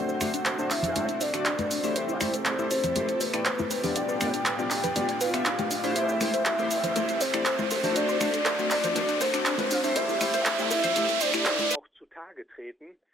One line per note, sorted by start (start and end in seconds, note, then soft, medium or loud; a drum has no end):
0.00 0.18 A3 loud
0.00 3.92 A3 medium
0.00 3.92 C4 medium
0.00 0.18 D4 medium
0.00 1.94 D4 medium
0.00 0.18 F#4 medium
0.00 1.94 F#4 medium
0.00 0.18 C5 loud
0.00 1.92 C5 medium
0.00 0.72 F#5 loud
0.00 riser medium
0.09 0.17 C5 medium
0.09 shaker soft
0.21 0.32 A3 medium
0.21 0.30 D4 medium
0.21 0.32 D4 medium
0.21 0.32 F#4 medium
0.21 0.32 C5 loud
0.21 finger snap medium
0.21 open hi-hat loud
0.21 high conga medium
0.21 shaker medium
0.34 0.42 D4 medium
0.34 closed hi-hat medium
0.34 shaker soft
0.46 0.55 C5 medium
0.46 clap loud
0.46 closed hi-hat medium
0.46 shaker soft
0.59 0.69 A3 medium
0.59 0.67 D4 medium
0.59 0.69 D4 medium
0.59 0.69 F#4 medium
0.59 0.69 C5 loud
0.59 shaker soft
0.70 0.80 D4 medium
0.70 1.23 E5 loud
0.70 clap medium
0.70 open hi-hat loud
0.70 shaker medium
0.82 0.92 C5 loud
0.82 closed hi-hat medium
0.82 low conga loud
0.82 shaker soft
0.96 1.06 A3 medium
0.96 1.06 D4 medium
0.96 1.05 D4 medium
0.96 1.06 F#4 medium
0.96 1.06 C5 medium
0.96 closed hi-hat medium
0.96 high conga medium
0.96 shaker soft
1.09 1.17 D4 medium
1.09 closed hi-hat soft
1.09 shaker soft
1.21 1.30 C5 medium
1.21 1.98 D5 loud
1.21 open hi-hat loud
1.21 shaker medium
1.34 1.44 A3 medium
1.34 1.44 D4 medium
1.34 1.42 D4 medium
1.34 1.44 F#4 medium
1.34 1.44 D5 loud
1.34 finger snap medium
1.34 closed hi-hat medium
1.34 shaker soft
1.45 1.55 D4 medium
1.45 clap loud
1.45 closed hi-hat medium
1.45 shaker soft
1.59 1.67 B4 loud
1.59 closed hi-hat soft
1.59 high conga medium
1.59 shaker soft
1.71 1.80 D4 medium
1.71 open hi-hat loud
1.71 shaker medium
1.84 2.18 A3 loud
1.84 1.92 D4 medium
1.84 2.18 E4 medium
1.84 2.18 G4 medium
1.84 2.18 C5 loud
1.84 open hi-hat medium
1.84 shaker soft
1.96 3.94 E4 medium
1.96 5.92 G4 medium
1.96 3.94 A4 medium
1.96 2.05 C5 medium
1.96 2.70 C5 loud
1.96 closed hi-hat medium
1.96 shaker soft
2.09 2.17 E4 medium
2.09 shaker soft
2.21 2.32 A3 loud
2.21 2.30 E4 medium
2.21 2.32 E4 medium
2.21 2.32 G4 medium
2.21 2.32 C5 loud
2.21 finger snap medium
2.21 open hi-hat loud
2.21 high conga medium
2.21 shaker medium
2.34 2.42 C5 medium
2.34 closed hi-hat medium
2.34 shaker soft
2.45 2.55 E4 medium
2.45 clap loud
2.45 closed hi-hat medium
2.45 shaker soft
2.59 2.69 A3 medium
2.59 2.67 E4 medium
2.59 2.69 E4 medium
2.59 2.69 G4 medium
2.59 2.69 C5 medium
2.59 shaker soft
2.71 2.80 E4 medium
2.71 3.22 C5 loud
2.71 open hi-hat loud
2.71 shaker medium
2.84 2.92 C5 loud
2.84 closed hi-hat soft
2.84 low conga medium
2.84 shaker soft
2.96 3.06 A3 medium
2.96 3.05 E4 medium
2.96 3.06 E4 medium
2.96 3.06 G4 medium
2.96 3.07 C5 medium
2.96 closed hi-hat medium
2.96 high conga medium
2.96 shaker soft
3.09 3.17 E4 medium
3.09 closed hi-hat soft
3.09 shaker soft
3.21 3.97 B4 loud
3.21 3.30 C5 medium
3.21 open hi-hat loud
3.21 shaker medium
3.34 3.44 A3 loud
3.34 3.44 E4 medium
3.34 3.42 E4 medium
3.34 3.44 G4 medium
3.34 3.44 D5 loud
3.34 finger snap medium
3.34 closed hi-hat medium
3.34 shaker soft
3.45 3.55 C5 medium
3.45 clap loud
3.45 closed hi-hat medium
3.45 shaker soft
3.59 3.67 E4 medium
3.59 high conga loud
3.59 shaker soft
3.71 3.80 B4 medium
3.71 open hi-hat loud
3.71 shaker medium
3.84 4.18 B3 medium
3.84 3.92 D4 medium
3.84 4.18 F4 medium
3.84 4.18 G4 medium
3.84 4.18 D5 loud
3.84 open hi-hat medium
3.84 low conga loud
3.84 shaker soft
3.96 5.94 A2 medium
3.96 5.94 B3 medium
3.96 4.05 D4 medium
3.96 5.94 D4 medium
3.96 5.94 F4 medium
3.96 5.94 D5 medium
3.96 4.70 G5 loud
3.96 closed hi-hat medium
3.96 shaker soft
4.09 4.17 B4 medium
4.09 shaker soft
4.21 4.31 B3 medium
4.21 4.30 D4 medium
4.21 4.31 F4 medium
4.21 4.31 G4 medium
4.21 4.31 D5 loud
4.21 finger snap medium
4.21 open hi-hat loud
4.21 high conga medium
4.21 shaker medium
4.34 4.42 D4 medium
4.34 closed hi-hat soft
4.34 shaker soft
4.46 4.55 B4 loud
4.46 clap loud
4.46 closed hi-hat medium
4.46 shaker soft
4.59 4.69 B3 medium
4.59 4.67 D4 medium
4.59 4.69 F4 medium
4.59 4.69 G4 medium
4.59 4.69 D5 loud
4.59 shaker soft
4.70 4.80 D4 medium
4.70 5.22 G5 loud
4.70 clap medium
4.70 open hi-hat loud
4.70 shaker medium
4.84 4.92 B4 loud
4.84 closed hi-hat soft
4.84 low conga medium
4.84 shaker soft
4.96 5.06 B3 medium
4.96 5.05 D4 medium
4.96 5.06 F4 medium
4.96 5.06 G4 medium
4.96 5.06 D5 medium
4.96 closed hi-hat medium
4.96 high conga medium
4.96 shaker soft
5.09 5.17 D4 medium
5.09 closed hi-hat soft
5.09 shaker soft
5.21 5.30 B4 loud
5.21 5.98 F5 loud
5.21 open hi-hat loud
5.21 shaker medium
5.34 5.44 B3 loud
5.34 5.42 D4 medium
5.34 5.44 F4 medium
5.34 5.44 G4 medium
5.34 5.44 E5 loud
5.34 finger snap medium
5.34 closed hi-hat soft
5.34 shaker soft
5.46 5.55 D4 medium
5.46 clap loud
5.46 closed hi-hat medium
5.46 shaker soft
5.59 5.67 G4 medium
5.59 closed hi-hat soft
5.59 high conga medium
5.59 shaker soft
5.71 5.80 D4 medium
5.71 open hi-hat loud
5.71 shaker medium
5.84 6.18 A3 loud
5.84 5.92 D4 medium
5.84 6.18 E4 medium
5.84 6.18 G4 medium
5.84 6.18 C5 loud
5.84 open hi-hat medium
5.84 shaker soft
5.96 7.94 A3 medium
5.96 7.94 C4 medium
5.96 7.94 E4 medium
5.96 7.94 G4 medium
5.96 11.75 C5 medium
5.96 6.05 C5 loud
5.96 6.70 E5 loud
5.96 closed hi-hat medium
5.96 shaker soft
6.09 6.17 E4 medium
6.09 shaker soft
6.21 6.31 A3 loud
6.21 6.31 E4 medium
6.21 6.30 E4 medium
6.21 6.31 G4 medium
6.21 6.31 C5 loud
6.21 finger snap medium
6.21 open hi-hat loud
6.21 high bongo medium
6.21 high conga medium
6.21 shaker medium
6.34 6.42 C5 loud
6.34 closed hi-hat medium
6.34 shaker soft
6.46 6.55 E4 medium
6.46 clap loud
6.46 closed hi-hat medium
6.46 shaker soft
6.59 6.69 A3 medium
6.59 6.69 E4 medium
6.59 6.67 E4 medium
6.59 6.69 G4 medium
6.59 6.69 C5 loud
6.59 high bongo soft
6.59 shaker soft
6.71 6.80 E4 medium
6.71 7.22 E5 loud
6.71 open hi-hat loud
6.71 shaker medium
6.83 6.92 C5 loud
6.83 closed hi-hat soft
6.83 low conga loud
6.83 shaker soft
6.96 7.06 A3 medium
6.96 7.06 E4 medium
6.96 7.05 E4 medium
6.96 7.06 G4 medium
6.96 7.06 C5 medium
6.96 closed hi-hat medium
6.96 high bongo medium
6.96 high conga medium
6.96 shaker soft
7.09 7.17 E4 medium
7.09 closed hi-hat soft
7.09 shaker soft
7.21 7.30 C5 medium
7.21 7.95 C5 loud
7.21 open hi-hat loud
7.21 shaker medium
7.34 7.44 A3 loud
7.34 7.44 E4 medium
7.34 7.42 E4 medium
7.34 7.44 G4 medium
7.34 7.44 D5 loud
7.34 finger snap medium
7.34 closed hi-hat medium
7.34 high bongo soft
7.34 shaker soft
7.45 7.55 C5 medium
7.45 clap loud
7.45 closed hi-hat medium
7.45 shaker soft
7.59 7.67 E4 medium
7.59 high conga loud
7.59 shaker soft
7.71 7.80 C5 medium
7.71 open hi-hat loud
7.71 high bongo medium
7.71 shaker medium
7.83 8.18 A3 loud
7.83 8.18 D4 medium
7.83 7.92 D4 medium
7.83 8.18 F#4 medium
7.83 8.18 C5 loud
7.83 open hi-hat medium
7.83 low conga medium
7.83 shaker soft
7.96 11.75 A3 medium
7.96 11.75 C4 medium
7.96 9.94 D4 medium
7.96 8.05 D4 medium
7.96 9.94 F#4 medium
7.96 8.67 D5 loud
7.96 closed hi-hat medium
7.96 shaker soft
8.08 8.17 C5 medium
8.08 high bongo soft
8.08 shaker soft
8.20 8.31 A3 loud
8.20 8.31 D4 medium
8.20 8.30 D4 medium
8.20 8.31 F#4 medium
8.20 8.31 C5 loud
8.20 finger snap medium
8.20 open hi-hat loud
8.20 high conga medium
8.20 shaker medium
8.34 8.42 D4 medium
8.34 closed hi-hat medium
8.34 shaker soft
8.45 8.55 C5 medium
8.45 clap loud
8.45 closed hi-hat medium
8.45 high bongo medium
8.45 shaker soft
8.59 8.69 A3 medium
8.59 8.69 D4 medium
8.59 8.67 D4 medium
8.59 8.69 F#4 medium
8.59 8.69 C5 loud
8.59 shaker soft
8.70 8.80 D4 medium
8.70 9.23 D5 loud
8.70 clap medium
8.70 open hi-hat loud
8.70 shaker medium
8.83 8.92 C5 loud
8.83 closed hi-hat medium
8.83 high bongo soft
8.83 low conga medium
8.83 shaker soft
8.95 9.07 A3 medium
8.95 9.05 D4 medium
8.95 9.07 D4 medium
8.95 9.07 F#4 medium
8.95 9.07 C5 medium
8.95 closed hi-hat medium
8.95 high conga medium
8.95 shaker soft
9.09 9.17 D4 medium
9.09 closed hi-hat soft
9.09 shaker soft
9.21 9.30 C5 medium
9.21 9.98 C5 loud
9.21 open hi-hat loud
9.21 high bongo medium
9.21 shaker medium
9.34 9.44 A3 loud
9.34 9.44 D4 medium
9.34 9.42 D4 medium
9.34 9.44 F#4 medium
9.34 9.44 D5 loud
9.34 finger snap medium
9.34 closed hi-hat medium
9.34 shaker soft
9.46 9.55 D4 medium
9.46 clap loud
9.46 closed hi-hat medium
9.46 shaker soft
9.58 9.67 B4 loud
9.58 closed hi-hat soft
9.58 high bongo soft
9.58 high conga loud
9.58 shaker soft
9.71 9.80 D4 medium
9.71 open hi-hat loud
9.71 shaker medium
9.84 10.18 A3 medium
9.84 9.92 D4 medium
9.84 10.18 E4 medium
9.84 10.18 G4 medium
9.84 10.18 C5 loud
9.84 open hi-hat medium
9.84 shaker soft
9.96 11.75 E4 medium
9.96 11.75 G4 medium
9.96 10.05 C5 medium
9.96 10.70 E5 loud
9.96 closed hi-hat medium
9.96 high bongo medium
9.96 shaker soft
10.09 10.17 E4 medium
10.09 shaker soft
10.21 10.32 A3 loud
10.21 10.30 E4 medium
10.21 10.32 E4 medium
10.21 10.32 G4 medium
10.21 10.31 C5 loud
10.21 finger snap medium
10.21 open hi-hat medium
10.21 high conga medium
10.21 shaker medium
10.34 10.42 C5 loud
10.34 closed hi-hat medium
10.34 high bongo soft
10.34 shaker soft
10.45 10.55 E4 medium
10.45 clap loud
10.45 closed hi-hat medium
10.45 shaker soft
10.59 10.69 A3 medium
10.59 10.67 E4 medium
10.59 10.69 E4 medium
10.59 10.69 G4 medium
10.59 10.69 C5 loud
10.59 shaker soft
10.71 10.80 E4 medium
10.71 11.23 E5 loud
10.71 open hi-hat loud
10.71 high bongo medium
10.71 shaker medium
10.84 10.92 C5 loud
10.84 closed hi-hat medium
10.84 low conga medium
10.84 shaker soft
10.96 11.07 A3 medium
10.96 11.05 E4 medium
10.96 11.07 E4 medium
10.96 11.07 G4 medium
10.96 11.07 C5 medium
10.96 closed hi-hat medium
10.96 high conga medium
10.96 shaker soft
11.09 11.17 E4 medium
11.09 closed hi-hat soft
11.09 high bongo soft
11.09 shaker soft
11.21 11.30 C5 medium
11.21 11.75 D5 loud
11.21 open hi-hat loud
11.21 shaker medium
11.34 11.44 A3 loud
11.34 11.44 E4 medium
11.34 11.42 E4 medium
11.34 11.44 G4 medium
11.34 11.44 D5 loud
11.34 finger snap medium
11.34 closed hi-hat medium
11.34 shaker soft
11.45 11.55 C5 medium
11.45 clap loud
11.45 closed hi-hat medium
11.45 high bongo medium
11.45 shaker soft
11.59 11.67 E4 medium
11.59 high conga medium
11.59 shaker soft
11.71 11.75 B4 medium
11.71 open hi-hat loud
11.71 shaker medium